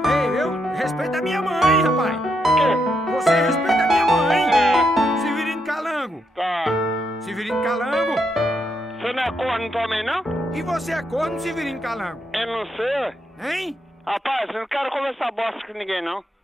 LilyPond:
<<
  \new Staff \with { instrumentName = "Grand piano" } { \time 2/4 \key a \major \tempo 4 = 70 << { d'''2 | cis'''4 b''4 | e''8 fis''16 gis''16 a''16 fis''16 gis''16 b''16 | a''4. r8 |
a'4 b'8 cis''16 e''16 | d''4. r8 | a'2~ | a'2 | } \\ { r2 | r2 | r2 | r2 |
a2 | a2 | r4 <e' a' cis''>4~ | <e' a' cis''>2 | } >> }
  \new Staff \with { instrumentName = "Grand piano" } { \time 2/4 \key a \major d16 b16 fis16 fis'16 d16 b16 fis16 fis'16 | dis16 b16 a16 fis'16 dis16 b16 a16 fis'16 | e16 cis'16 a16 e'16 e16 d'16 b16 e'16 | <a cis' e'>4 r4 |
a,4 a4 | a,4 f,4 | <a,, e,>2~ | <a,, e,>2 | }
>>